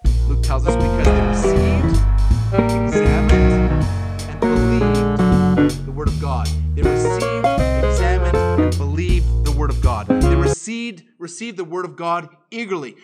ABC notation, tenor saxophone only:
X:1
M:4/4
L:1/8
Q:"Swing" 1/4=159
K:Bbm
V:1 name="Tenor saxophone" clef=bass
z3 F,2 F,2 =E,- | =E, D, z3 =G,2 _E,- | E, ^D,2 =B,, z3 ^F,- | ^F, =D,2 D,2 _C, z2 |
z4 E, G, B, D | C A, G, F, F, =B,, z2 | z4 z A,, D, F, |]